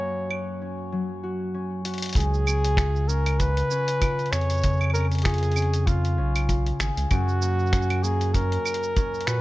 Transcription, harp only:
0.00 2.21 F#2 medium
0.00 0.91 F#3 medium
0.00 3.21 A#3 medium
0.00 0.61 C#4 medium
0.00 0.30 F#4 medium
0.31 1.23 F#4 medium
0.62 1.54 C#4 medium
0.92 2.21 F#3 medium
1.23 1.85 F#4 medium
1.54 2.47 C#4 medium
1.85 2.84 F#4 medium
2.16 4.62 C#3 medium
2.47 3.08 C#4 medium
2.78 3.39 F4 medium
3.09 3.70 C#4 medium
3.40 4.01 F4 medium
3.71 4.94 C#4 medium
4.01 5.24 F4 medium
4.32 6.79 G#4 medium
4.63 7.16 C#3 medium
4.94 5.56 C#4 medium
5.25 5.87 F4 medium
5.56 6.17 C#4 medium
5.87 6.48 F4 medium
6.18 7.72 C#4 medium
6.49 9.01 F4 medium
6.80 9.07 G#4 medium
7.11 9.40 F#2 medium
7.42 8.03 A#3 medium
7.73 8.34 C#4 medium
8.04 9.40 A#3 medium
8.35 8.96 C#4 medium
8.96 9.40 C#4 medium
9.27 9.40 F#4 medium

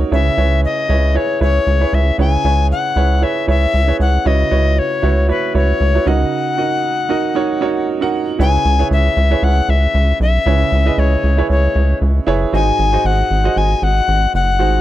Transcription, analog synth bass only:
0.12 0.30 C#2 loud
0.38 0.66 C#2 medium
0.89 1.18 C#2 medium
1.41 1.60 C#2 loud
1.67 1.85 C#2 loud
1.93 2.11 C#2 loud
2.18 2.37 C#2 loud
2.44 2.73 C#2 loud
2.96 3.25 C#2 medium
3.48 3.67 C#2 loud
3.74 3.92 C#2 loud
4.00 4.18 C#2 loud
4.26 4.44 C#2 loud
4.52 4.80 C#2 medium
5.03 5.32 C#2 medium
5.55 5.73 C#2 loud
5.80 5.99 C#2 loud
6.06 6.25 C#2 loud
8.39 8.58 C#2 loud
8.65 8.84 C#2 loud
8.91 9.09 C#2 loud
9.17 9.35 C#2 loud
9.42 9.61 C#2 loud
9.69 9.87 C#2 loud
9.94 10.13 C#2 loud
10.20 10.39 B1 loud
10.46 10.65 C#2 loud
10.72 10.91 C#2 medium
10.98 11.16 C#2 loud
11.24 11.42 C#2 loud
11.50 11.68 C#2 loud
11.75 11.94 C#2 loud
12.01 12.20 C#2 loud
12.27 12.46 F#1 loud
12.53 12.72 G#1 loud
12.79 12.98 G#1 medium
13.05 13.23 G#1 loud
13.31 13.49 G#1 medium
13.56 13.75 G#1 loud
13.82 14.01 G#1 loud
14.08 14.27 G#1 loud
14.34 14.61 F#1 medium
14.60 14.78 G#1 loud

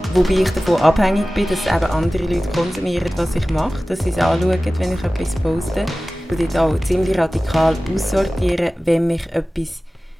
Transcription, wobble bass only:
1.71 1.90 G#1 loud
2.33 2.53 G#1 loud
4.00 4.19 G#1 loud
5.04 5.23 G#1 loud
5.67 5.86 G#1 loud
7.33 7.53 G#1 loud
7.96 8.15 G#1 loud
8.17 8.36 D#1 loud
8.37 8.52 G#1 medium

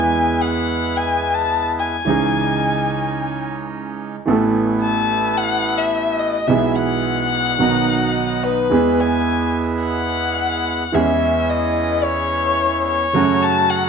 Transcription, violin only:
0.00 0.43 G#5 medium
0.41 0.98 F#5 medium
0.97 1.35 G#5 medium
1.34 1.71 A5 medium
1.79 3.41 G#5 medium
4.82 5.39 A5 medium
5.37 5.79 F#5 medium
5.78 6.21 E5 medium
6.20 6.49 D#5 medium
6.47 6.77 E5 medium
6.76 8.45 F#5 medium
8.44 9.02 B4 medium
9.01 9.56 G#5 medium
9.84 10.96 F#5 medium
10.95 11.51 E5 medium
11.50 12.05 D#5 medium
12.04 12.87 C#5 medium
12.87 13.44 C#5 medium
13.42 13.71 A5 loud
13.70 13.89 F#5 medium

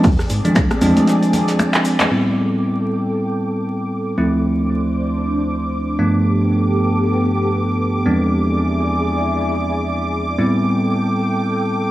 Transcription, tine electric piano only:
0.45 0.69 F3 medium
0.45 0.69 G#3 medium
0.45 0.69 C4 medium
0.45 0.69 D4 medium
0.82 2.10 F3 loud
0.82 2.10 G#3 medium
0.82 2.10 C4 medium
0.82 2.10 D4 loud
2.11 4.15 A2 medium
2.11 4.15 G3 medium
2.11 4.15 B3 medium
2.11 4.15 C4 medium
2.11 4.15 E4 medium
4.18 5.96 D2 medium
4.18 5.96 F3 medium
4.18 5.96 A3 medium
4.18 5.96 C4 medium
4.18 5.96 E4 medium
5.99 8.03 G2 medium
5.99 8.03 F3 medium
5.99 8.03 A3 medium
5.99 8.03 B3 medium
5.99 8.03 D4 medium
8.06 10.36 E2 medium
8.06 10.36 F3 medium
8.06 10.36 G#3 medium
8.06 10.36 B3 medium
8.06 10.36 C4 medium
8.06 10.36 D4 medium
10.38 11.90 A2 medium
10.38 11.90 G3 medium
10.38 11.90 B3 medium
10.38 11.90 C4 medium
10.38 11.90 E4 medium

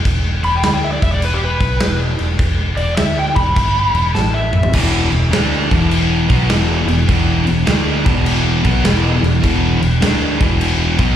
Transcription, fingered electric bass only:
0.05 0.40 E1 medium
0.43 0.61 E1 medium
0.62 0.98 D2 loud
1.02 1.56 E1 medium
1.60 1.79 B1 loud
1.80 2.16 E1 loud
2.19 2.37 E1 medium
2.39 2.75 E1 medium
2.77 2.96 E1 medium
2.99 3.34 D2 loud
3.36 3.55 E1 medium
3.57 3.92 G1 medium
3.95 4.13 E1 loud
4.15 4.70 A1 loud
4.74 5.09 E1 loud
5.13 5.31 E1 medium
5.32 5.68 D2 loud
5.71 6.26 E1 loud
6.30 6.48 B1 loud
6.49 6.85 E1 loud
6.87 7.06 E1 medium
7.09 7.45 E1 medium
7.48 7.66 E1 medium
7.67 8.03 D2 loud
8.05 8.60 E1 loud
8.64 8.83 B1 loud
8.84 9.20 E1 medium
9.23 9.42 E1 medium
9.44 9.79 E1 medium
9.81 10.00 E1 medium
10.01 10.38 D2 medium
10.40 10.95 E1 loud
10.99 11.16 B1 loud

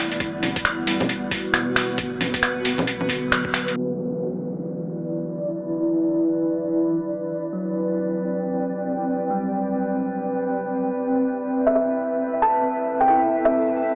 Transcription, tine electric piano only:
0.00 0.22 C3 medium
0.00 0.39 E3 medium
0.00 0.55 G3 medium
0.00 0.66 A3 medium
0.87 2.17 G3 medium
1.54 2.84 B2 medium
3.09 3.94 D3 medium
3.28 4.11 F#3 medium
3.98 5.28 E3 medium
7.53 8.84 F#3 medium
9.31 10.61 G3 medium
13.10 13.95 E4 medium

